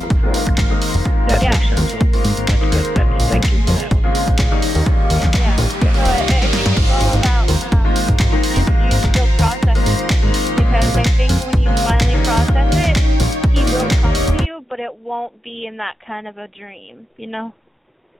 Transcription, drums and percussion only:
0.10 kick loud
0.10 closed hi-hat soft
0.23 tambourine soft
0.34 open hi-hat loud
0.34 tambourine medium
0.47 kick medium
0.58 kick loud
0.58 clap loud
0.58 closed hi-hat soft
0.82 open hi-hat loud
0.82 tambourine medium
0.94 open hi-hat medium
1.05 kick loud
1.05 closed hi-hat soft
1.05 tambourine medium
1.29 open hi-hat medium
1.29 tambourine medium
1.42 kick medium
1.42 clap soft
1.42 tambourine soft
1.42 low conga medium
1.53 kick loud
1.53 clap loud
1.53 closed hi-hat medium
1.53 tambourine medium
1.66 tambourine soft
1.77 open hi-hat loud
1.77 tambourine medium
1.90 closed hi-hat medium
1.90 tambourine soft
2.01 kick loud
2.01 closed hi-hat soft
2.01 tambourine soft
2.01 high conga medium
2.13 open hi-hat medium
2.13 tambourine soft
2.24 open hi-hat loud
2.24 tambourine medium
2.37 closed hi-hat medium
2.37 tambourine soft
2.48 kick loud
2.48 clap loud
2.48 closed hi-hat medium
2.72 open hi-hat loud
2.72 tambourine medium
2.85 closed hi-hat medium
2.85 tambourine soft
2.96 kick loud
2.96 closed hi-hat medium
3.20 open hi-hat loud
3.32 closed hi-hat medium
3.32 tambourine soft
3.32 low conga medium
3.44 kick loud
3.44 clap loud
3.44 closed hi-hat medium
3.56 tambourine soft
3.56 high conga medium
3.67 open hi-hat loud
3.67 tambourine medium
3.80 closed hi-hat medium
3.80 tambourine soft
3.91 kick loud
3.91 closed hi-hat medium
3.91 tambourine medium
4.04 tambourine soft
4.15 open hi-hat loud
4.15 tambourine loud
4.28 kick medium
4.28 closed hi-hat medium
4.39 kick loud
4.39 clap loud
4.39 closed hi-hat medium
4.62 open hi-hat loud
4.62 tambourine medium
4.75 open hi-hat medium
4.75 tambourine soft
4.86 kick loud
4.86 closed hi-hat medium
4.86 tambourine medium
4.99 tambourine soft
5.10 open hi-hat loud
5.10 tambourine medium
5.23 kick medium
5.23 clap soft
5.23 tambourine soft
5.23 low conga medium
5.34 kick loud
5.34 clap loud
5.34 closed hi-hat medium
5.34 tambourine medium
5.46 tambourine soft
5.46 high conga medium
5.58 open hi-hat loud
5.58 tambourine medium
5.70 closed hi-hat medium
5.70 tambourine soft
5.82 kick loud
5.82 closed hi-hat medium
5.82 tambourine medium
5.82 high conga medium
5.94 open hi-hat medium
5.94 tambourine soft
6.05 open hi-hat loud
6.05 tambourine loud
6.18 closed hi-hat medium
6.18 tambourine soft
6.29 kick loud
6.29 snare medium
6.29 clap loud
6.29 closed hi-hat medium
6.42 snare medium
6.52 snare medium
6.52 open hi-hat loud
6.52 tambourine medium
6.66 snare medium
6.66 closed hi-hat medium
6.77 kick loud
6.77 closed hi-hat medium
6.77 crash loud
7.01 open hi-hat loud
7.13 closed hi-hat medium
7.24 kick loud
7.24 clap loud
7.24 closed hi-hat medium
7.48 open hi-hat loud
7.61 closed hi-hat medium
7.72 kick loud
7.72 closed hi-hat medium
7.96 open hi-hat loud
8.09 kick medium
8.09 closed hi-hat medium
8.20 kick loud
8.20 clap loud
8.20 closed hi-hat medium
8.43 open hi-hat loud
8.56 open hi-hat medium
8.67 kick loud
8.67 closed hi-hat medium
8.91 open hi-hat loud
9.04 kick medium
9.04 clap soft
9.15 kick loud
9.15 clap loud
9.15 closed hi-hat medium
9.39 open hi-hat loud
9.52 closed hi-hat medium
9.63 kick loud
9.63 closed hi-hat medium
9.75 open hi-hat medium
9.86 open hi-hat loud
9.99 closed hi-hat medium
10.10 kick loud
10.10 clap loud
10.10 closed hi-hat medium
10.34 open hi-hat loud
10.47 closed hi-hat medium
10.58 kick loud
10.58 closed hi-hat medium
10.82 open hi-hat loud
10.94 closed hi-hat medium
11.05 kick loud
11.05 clap loud
11.05 closed hi-hat medium
11.29 open hi-hat loud
11.42 closed hi-hat medium
11.53 kick loud
11.53 closed hi-hat soft
11.77 open hi-hat loud
11.90 kick medium
11.90 closed hi-hat medium
12.01 kick loud
12.01 clap loud
12.01 closed hi-hat medium
12.25 open hi-hat loud
12.37 open hi-hat medium
12.48 kick loud
12.48 closed hi-hat soft
12.72 open hi-hat loud
12.85 kick medium
12.85 clap soft
12.85 closed hi-hat medium
12.96 kick loud
12.96 clap loud
12.96 closed hi-hat medium
13.20 open hi-hat loud
13.32 closed hi-hat medium
13.44 kick loud
13.44 closed hi-hat soft
13.56 open hi-hat medium
13.67 open hi-hat loud
13.80 closed hi-hat medium
13.91 kick loud
13.91 clap loud
13.91 closed hi-hat soft
14.15 open hi-hat loud
14.28 closed hi-hat medium
14.39 kick loud
14.39 closed hi-hat soft

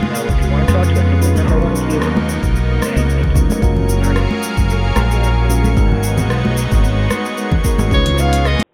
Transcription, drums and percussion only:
0.03 high conga medium
0.15 shaker medium
0.29 kick medium
0.29 shaker soft
0.42 shaker soft
0.68 cross-stick medium
0.68 high conga medium
0.68 shaker medium
0.83 shaker soft
0.95 shaker soft
1.22 shaker medium
1.36 high conga medium
1.36 shaker soft
1.48 kick loud
1.48 shaker soft
1.62 low conga medium
1.76 shaker medium
1.90 shaker soft
2.02 cross-stick medium
2.02 shaker soft
2.17 high conga medium
2.29 shaker medium
2.43 kick loud
2.43 shaker soft
2.56 shaker soft
2.82 cross-stick medium
2.82 high conga medium
2.82 shaker medium
2.97 shaker soft
3.10 shaker soft
3.23 kick medium
3.23 low conga medium
3.36 kick loud
3.36 shaker medium
3.50 high conga medium
3.50 shaker soft
3.62 kick loud
3.62 shaker soft
3.76 low conga medium
3.89 shaker medium
4.04 shaker soft
4.16 cross-stick medium
4.16 shaker soft
4.31 high conga medium
4.43 shaker medium
4.57 kick loud
4.57 shaker soft
4.70 shaker soft
4.96 cross-stick medium
4.96 high conga medium
4.96 shaker medium
5.11 shaker soft
5.24 shaker soft
5.50 shaker medium
5.64 high conga medium
5.64 shaker soft
5.77 kick loud
5.77 shaker soft
5.92 low conga medium
6.04 shaker medium
6.17 low conga medium
6.17 shaker soft
6.30 cross-stick medium
6.30 shaker soft
6.45 high conga medium
6.57 shaker medium
6.72 kick loud
6.72 shaker soft
6.84 shaker soft
7.11 cross-stick medium
7.11 high conga medium
7.11 shaker medium
7.25 shaker soft
7.37 shaker soft
7.51 kick medium
7.51 low conga medium
7.64 kick loud
7.64 shaker medium
7.78 high conga medium
7.78 shaker soft
7.91 kick loud
7.91 shaker soft
8.06 closed hi-hat soft
8.06 low conga medium
8.18 shaker medium
8.33 closed hi-hat medium
8.33 shaker soft
8.45 cross-stick medium
8.45 shaker soft
8.59 closed hi-hat soft
8.59 high conga medium

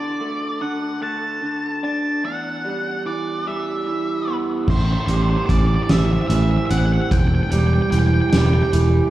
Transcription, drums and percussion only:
4.68 kick medium
4.68 crash loud
5.08 closed hi-hat medium
5.49 kick medium
5.49 closed hi-hat medium
5.89 snare medium
5.89 closed hi-hat medium
6.30 closed hi-hat medium
6.71 closed hi-hat medium
7.11 kick loud
7.11 closed hi-hat medium
7.52 closed hi-hat medium
7.92 closed hi-hat medium
8.33 snare medium
8.33 closed hi-hat medium
8.73 closed hi-hat medium

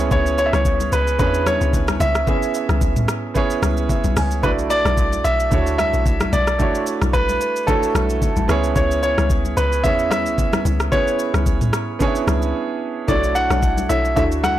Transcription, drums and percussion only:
0.11 kick loud
0.11 low conga medium
0.11 shaker medium
0.26 shaker medium
0.38 shaker medium
0.53 cross-stick medium
0.53 high conga medium
0.53 shaker medium
0.65 kick loud
0.65 shaker medium
0.80 high conga soft
0.80 shaker medium
0.92 shaker loud
1.07 shaker soft
1.19 kick loud
1.19 low conga medium
1.19 shaker medium
1.34 shaker medium
1.46 cross-stick medium
1.46 high conga medium
1.46 shaker medium
1.61 shaker medium
1.73 kick medium
1.73 low conga medium
1.73 shaker medium
1.88 cross-stick loud
1.88 high conga medium
1.88 shaker medium
2.00 high conga medium
2.00 low conga medium
2.00 shaker loud
2.15 cross-stick medium
2.15 shaker medium
2.27 kick loud
2.27 low conga medium
2.27 shaker medium
2.43 shaker medium
2.54 shaker medium
2.69 cross-stick medium
2.69 high conga medium
2.69 shaker medium
2.81 kick loud
2.81 shaker medium
2.96 mid tom medium
2.96 high conga soft
2.96 shaker medium
3.08 cross-stick loud
3.08 shaker loud
3.35 kick loud
3.35 low conga medium
3.35 shaker medium
3.50 shaker medium
3.63 cross-stick loud
3.63 high conga medium
3.63 shaker medium
3.77 shaker medium
3.89 kick medium
3.89 low conga medium
3.89 shaker medium
4.04 high conga medium
4.04 shaker medium
4.17 cross-stick loud
4.17 open hi-hat medium
4.17 high conga medium
4.17 low conga medium
4.17 shaker loud
4.31 shaker medium
4.43 kick loud
4.43 low conga medium
4.43 shaker medium
4.59 shaker medium
4.71 shaker medium
4.85 cross-stick medium
4.85 high conga medium
4.85 shaker medium
4.97 kick loud
4.97 shaker medium
5.12 high conga soft
5.12 shaker medium
5.25 shaker loud
5.40 shaker soft
5.52 kick loud
5.52 low conga medium
5.52 shaker medium
5.67 shaker medium
5.79 cross-stick medium
5.79 high conga medium
5.79 shaker medium
5.94 shaker medium
6.06 kick medium
6.06 low conga medium
6.06 shaker medium
6.20 cross-stick loud
6.20 high conga medium
6.20 shaker medium
6.33 high conga medium
6.33 low conga medium
6.33 shaker loud
6.47 cross-stick medium
6.47 shaker medium
6.60 kick loud
6.60 low conga medium
6.60 shaker medium
6.75 shaker medium
6.87 shaker medium
7.02 cross-stick medium
7.02 high conga medium
7.02 shaker medium
7.14 kick loud
7.14 shaker medium
7.29 high conga soft
7.29 shaker medium
7.41 shaker medium
7.56 shaker soft
7.68 kick loud
7.68 low conga medium
7.68 shaker medium
7.83 shaker medium
7.95 cross-stick medium
7.95 high conga medium
7.95 shaker medium
8.10 shaker medium
8.22 kick medium
8.22 low conga medium
8.22 shaker medium
8.37 high conga medium
8.37 shaker medium
8.49 cross-stick loud
8.49 high conga medium
8.49 low conga medium
8.49 shaker loud
8.64 shaker medium
8.76 kick loud
8.76 low conga medium
8.76 shaker medium
8.91 shaker medium
9.03 shaker medium
9.18 cross-stick medium
9.18 high conga medium
9.18 shaker soft
9.30 kick loud
9.30 shaker medium
9.45 high conga soft
9.45 shaker medium
9.57 shaker loud
9.72 shaker soft
9.84 kick loud
9.84 low conga medium
9.84 shaker medium
9.99 shaker medium
10.11 cross-stick loud
10.11 high conga medium
10.11 shaker medium
10.26 shaker medium
10.38 kick medium
10.38 low conga medium
10.38 shaker medium
10.53 cross-stick loud
10.53 high conga medium
10.53 shaker medium
10.65 high conga medium
10.65 low conga medium
10.65 shaker loud
10.80 cross-stick medium
10.80 shaker medium
10.92 kick loud
10.92 low conga medium
10.92 shaker medium
11.07 shaker medium
11.19 shaker medium
11.34 cross-stick medium
11.34 high conga medium
11.34 shaker soft
11.46 kick loud
11.46 shaker medium
11.61 mid tom medium
11.61 high conga soft
11.61 shaker medium
11.73 cross-stick loud
11.73 shaker medium
12.00 kick loud
12.00 low conga medium
12.00 shaker medium
12.15 shaker medium
12.27 cross-stick medium
12.27 high conga medium
12.27 shaker medium
12.42 shaker medium
13.08 kick loud
13.08 low conga medium
13.08 shaker medium
13.24 shaker medium
13.35 shaker medium
13.50 cross-stick medium
13.50 high conga medium
13.50 shaker medium
13.63 kick loud
13.63 shaker medium
13.77 high conga soft
13.77 shaker medium
13.90 shaker medium
14.05 shaker soft
14.17 kick loud
14.17 low conga medium
14.17 shaker medium
14.32 shaker medium
14.44 cross-stick medium
14.44 high conga medium
14.44 shaker medium

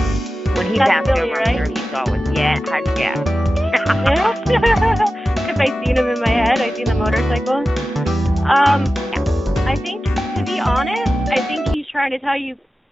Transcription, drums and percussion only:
0.16 closed hi-hat medium
0.26 closed hi-hat medium
0.46 kick medium
0.46 closed hi-hat soft
0.56 snare loud
0.56 closed hi-hat medium
0.76 closed hi-hat soft
0.86 closed hi-hat medium
1.05 kick loud
1.05 closed hi-hat medium
1.16 closed hi-hat medium
1.35 closed hi-hat soft
1.45 kick loud
1.45 snare medium
1.45 closed hi-hat medium
1.65 closed hi-hat medium
1.76 snare loud
1.76 closed hi-hat medium
1.95 closed hi-hat soft
2.06 kick loud
2.06 closed hi-hat medium
2.26 closed hi-hat medium
2.36 closed hi-hat medium
2.56 closed hi-hat medium
2.66 closed hi-hat medium
2.86 kick medium
2.86 closed hi-hat soft
2.96 snare loud
2.96 closed hi-hat medium
3.16 closed hi-hat medium
3.26 closed hi-hat medium
3.46 kick loud
3.46 closed hi-hat medium
3.56 closed hi-hat medium
3.76 closed hi-hat soft
3.86 snare medium
3.86 closed hi-hat medium
4.06 kick loud
4.06 closed hi-hat medium
4.16 snare loud
4.16 closed hi-hat medium
4.36 closed hi-hat soft
4.46 closed hi-hat medium
4.66 closed hi-hat medium
4.76 kick loud
4.76 closed hi-hat medium
4.96 closed hi-hat medium
5.07 closed hi-hat medium
5.26 kick medium
5.26 closed hi-hat soft
5.37 snare loud
5.37 closed hi-hat medium
5.56 closed hi-hat soft
5.66 closed hi-hat medium
5.86 kick loud
5.86 closed hi-hat medium
5.96 closed hi-hat medium
6.16 closed hi-hat soft
6.26 kick loud
6.26 snare medium
6.26 closed hi-hat medium
6.46 closed hi-hat medium
6.56 snare loud
6.56 closed hi-hat medium
6.75 closed hi-hat soft
6.86 kick loud
6.86 closed hi-hat medium
7.06 closed hi-hat medium
7.16 closed hi-hat medium
7.36 closed hi-hat soft
7.46 closed hi-hat medium
7.66 kick loud
7.66 closed hi-hat soft
7.76 snare loud
7.76 closed hi-hat medium
7.96 closed hi-hat medium
8.06 open hi-hat medium
8.26 kick loud
8.26 closed hi-hat medium
8.36 closed hi-hat medium
8.56 closed hi-hat soft
8.66 snare medium
8.66 closed hi-hat medium
8.86 kick medium
8.86 closed hi-hat medium
8.96 snare loud
8.96 closed hi-hat medium
9.16 closed hi-hat soft
9.26 kick medium
9.26 open hi-hat medium
9.46 closed hi-hat medium
9.56 kick loud
9.56 closed hi-hat medium
9.76 closed hi-hat soft
9.86 closed hi-hat medium
10.06 kick loud
10.06 closed hi-hat soft
10.16 snare loud
10.16 closed hi-hat medium
10.36 closed hi-hat soft
10.46 open hi-hat medium
10.66 kick loud
10.66 closed hi-hat medium
10.76 closed hi-hat medium
10.96 closed hi-hat soft
11.06 kick loud
11.06 snare medium
11.06 closed hi-hat medium
11.26 closed hi-hat medium
11.36 snare loud
11.36 closed hi-hat medium
11.56 closed hi-hat soft
11.66 kick medium
11.66 closed hi-hat medium

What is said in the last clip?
when he That's passed Billy, over, right? I'm sure he saw with, yeah, how'd you guess? Because I seen him in my head. I seen the motorcycle. Um, I think, to be honest, I think he's trying to tell you,